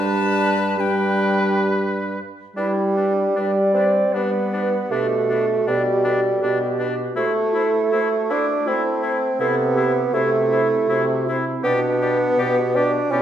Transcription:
Already playing: bassoon G2, french horn G3, clarinet D4, oboe B4, flute A5
0.78 french horn G3, clarinet D4, oboe B4, flute G5
2.55 french horn G3, bassoon G3, oboe D4, clarinet E4, flute B4
2.97 clarinet D4, oboe D4, flute B4
3.36 french horn G3, oboe D4, flute B4, clarinet D5
3.74 bassoon C4, oboe D4, flute B4
4.13 french horn G3, bassoon B3, oboe D4, flute B4, clarinet B4
4.51 oboe D4, flute B4
4.91 french horn B2, bassoon A3, oboe D4, clarinet G4, flute B4
5.29 oboe D4, clarinet F#4, flute B4
5.67 french horn B2, bassoon G3, oboe D4, clarinet G4, flute B4
6.04 oboe D4, clarinet A4, flute B4
6.41 french horn B2, oboe D4, clarinet G4, flute B4
6.79 oboe D4, flute B4
7.16 bassoon A3, french horn A3, oboe E4, clarinet F#4, flute C5
7.53 clarinet E4, oboe E4, flute C5
7.92 french horn A3, oboe E4, clarinet F#4, flute C5
8.30 bassoon D4, oboe E4, flute C5
8.66 french horn A3, bassoon C4, clarinet E4, oboe E4, flute C5
9.02 oboe E4, flute C5
9.39 french horn C3, bassoon B3, oboe E4, clarinet A4, flute C5
9.75 oboe E4, clarinet G4, flute C5
10.12 french horn C3, bassoon A3, oboe E4, clarinet F#4, flute C5
10.50 clarinet E4, oboe E4, flute C5
10.88 french horn C3, oboe E4, clarinet F#4, flute C5
11.26 clarinet E4, oboe E4, flute C5
11.64 french horn B2, bassoon B3, clarinet D4, oboe G4, flute D5
12.01 oboe G4, flute D5
12.38 french horn B2, oboe G4, clarinet G4, flute D5
12.74 bassoon D4, clarinet F#4, oboe G4, flute D5
13.10 french horn B2, bassoon C#4, clarinet E4, oboe G4, flute D5

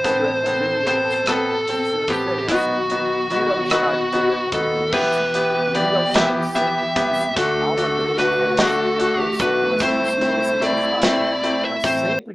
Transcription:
Already playing: string section C3, lead electric guitar C5
0.04 fretless electric bass A1, string section B2 A4, grand piano B3 C4 A4, kick, closed hi-hat
0.46 grand piano B3 C4 A4, closed hi-hat
0.87 grand piano B3 C4 A4, lead electric guitar C5, closed hi-hat
1.26 grand piano B3 C4 A4, lead electric guitar A4, cross-stick, closed hi-hat
1.68 grand piano C4 A4, closed hi-hat
2.08 fretless electric bass A1, grand piano B3 C4 A4, lead electric guitar G4, kick, closed hi-hat
2.48 fretless electric bass B1, string section D#3 B3 F#4, grand piano B3 D#4 F#4, lead electric guitar F#4, kick, closed hi-hat
2.90 grand piano B3 D#4 F#4, closed hi-hat
3.30 grand piano B3 D#4 F#4, cross-stick, closed hi-hat
3.70 grand piano B3 D#4 F#4, cross-stick, closed hi-hat
4.12 grand piano B3 D#4 F#4, closed hi-hat
4.52 fretless electric bass D#2, grand piano B3 D#4 F#4, lead electric guitar A4, kick, closed hi-hat
4.92 fretless electric bass E1, string section E3 B3 G4, grand piano B3 E4 G4, lead electric guitar B4, kick, crash
5.34 grand piano B3 E4 G4, closed hi-hat
5.75 grand piano B3 E4 G4, lead electric guitar D5, closed hi-hat
6.14 grand piano B3 E4 G4, lead electric guitar E5, snare, closed hi-hat
6.55 grand piano B3 E4 G4, lead electric guitar E5, closed hi-hat
6.96 fretless electric bass C2, grand piano B3 E4 G4, kick, closed hi-hat
7.36 fretless electric bass D2, string section D3 A3 F#4, grand piano A3 D4 F#4, lead electric guitar A4, kick, closed hi-hat
7.77 grand piano A3 D4 F#4, closed hi-hat
8.18 grand piano A3 D4 F#4, lead electric guitar B4, snare, closed hi-hat
8.57 grand piano A3 D4 F#4, lead electric guitar A4, snare, closed hi-hat
8.98 grand piano A3 D4 F#4, closed hi-hat
9.20 lead electric guitar G4
9.39 fretless electric bass B1, grand piano A3 D4 F#4, lead electric guitar B4, kick, closed hi-hat
9.80 fretless electric bass C2, string section C3 E4, grand piano A3 C4 E4, lead electric guitar C5, kick, closed hi-hat
10.21 grand piano A3 C4 E4, closed hi-hat
10.61 grand piano A3 C4 E4, lead electric guitar D5, closed hi-hat
11.02 grand piano A3 C4 E4, snare, closed hi-hat
11.43 grand piano A3 C4 E4, closed hi-hat
11.65 lead electric guitar E5
11.84 fretless electric bass A1, grand piano A3 C4 E4, lead electric guitar C5, kick, closed hi-hat

